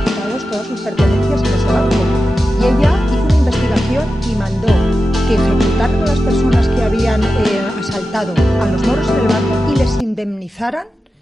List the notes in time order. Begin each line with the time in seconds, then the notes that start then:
Already playing: F3 A3 C4 E4 G4 A4 G5 F6
0.06 snare, closed hi-hat, tambourine
0.30 muted clean electric guitar stroke, closed hi-hat
0.52 closed hi-hat, tambourine
0.76 closed hi-hat, tambourine
0.98 G1 F3 A3 B3 E4 F4 G4 A4 B4 E5 A5 E6, kick, closed hi-hat, tambourine
1.23 closed hi-hat
1.44 E4 F4 A4 B4, closed hi-hat, tambourine
1.68 F3 A3 B3 G4 E5, closed hi-hat, tambourine
1.91 snare, closed hi-hat, tambourine
2.15 closed hi-hat
2.37 G1, kick, closed hi-hat, tambourine
2.60 F3 A3 B3 G4 E5, closed hi-hat, tambourine
2.83 E4 F4 A4 B4, kick, closed hi-hat, tambourine
3.08 closed hi-hat
3.30 D2, kick, closed hi-hat, tambourine
3.52 D1 E4 F4 A4 B4, snare, closed hi-hat, tambourine
3.76 snare, closed hi-hat, tambourine
3.99 muted clean electric guitar stroke, closed hi-hat
4.22 closed hi-hat, tambourine
4.45 closed hi-hat, tambourine
4.67 F1 F3 A3 C4 E4 G4 A4 G5 E6, kick, closed hi-hat, tambourine
4.92 closed hi-hat
5.14 E4 G4 A4, closed hi-hat, tambourine
5.37 F3 A3 C4 E4 G4, closed hi-hat, tambourine
5.60 snare, closed hi-hat, tambourine
5.84 closed hi-hat
6.06 F1, closed hi-hat, tambourine
6.29 F3 A3 C4 E4 G4, closed hi-hat, tambourine
6.52 E4 G4 A4 F6, kick, closed hi-hat, tambourine
6.76 closed hi-hat
6.99 C2, closed hi-hat, tambourine
7.22 F1 E4 G4 A4, closed hi-hat, tambourine
7.45 snare, closed hi-hat, tambourine
7.68 muted clean electric guitar stroke, closed hi-hat
7.91 closed hi-hat, tambourine
8.15 closed hi-hat, tambourine
8.37 G1 F3 A3 B3 E4 F4 G4 A4 B4 E5 A5 E6, kick, closed hi-hat, tambourine
8.61 closed hi-hat
8.83 E4 F4 A4 B4, closed hi-hat, tambourine
9.07 F3 A3 B3 G4 E5, closed hi-hat, tambourine
9.29 snare, closed hi-hat, tambourine
9.53 closed hi-hat
9.75 G1, kick, closed hi-hat, tambourine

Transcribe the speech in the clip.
quitados todas sus pertenencias en ese barco. Y ella hizo una investigación y mandó que ejecutaran a las personas que habían eh, asaltado a los moros en el barco y les indemnizaran